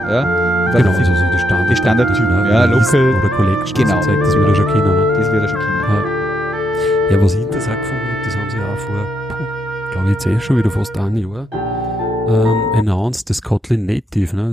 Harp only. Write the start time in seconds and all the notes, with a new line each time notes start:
Already playing: A#1 F2 A#3 F4 A#4 D5
0.00 D4
0.22 F2
0.44 A#3
0.65 F4
0.86 C5
1.08 A#4
1.30 C5
1.51 F4
1.73 D#4
1.96 C3
2.19 A#3
2.43 F4
2.64 C5
2.87 A#4
3.08 C5
3.31 F4
3.52 D#4
3.74 D2
3.98 A3
4.20 F4
4.42 D5
4.66 A4
4.89 D5
5.11 F4
5.33 D4
5.58 A2
5.80 A3
6.03 F4
6.28 D5
6.53 A4
6.77 D5
7.02 F4
7.27 D4
7.49 C2 C4 D4 E4 G4
11.52 A#1 G4 G5
11.99 F4 A4 A5
12.45 C4 A#4 A#5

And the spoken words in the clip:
Ja. genau, also so die Standard die Standardtypen, ne? ja, Local oder Collection genau, so zeigt, das genau. wird ja schon kennen, ne? Das wird ja schon kennen, ja. Ja. ja. was ich interessant gefunden habe, das haben sie ja auch vor, puh, glaube ich jetzt eh schon wieder fast ein Jahr, ähm, announced, das Kotlin Native, ne?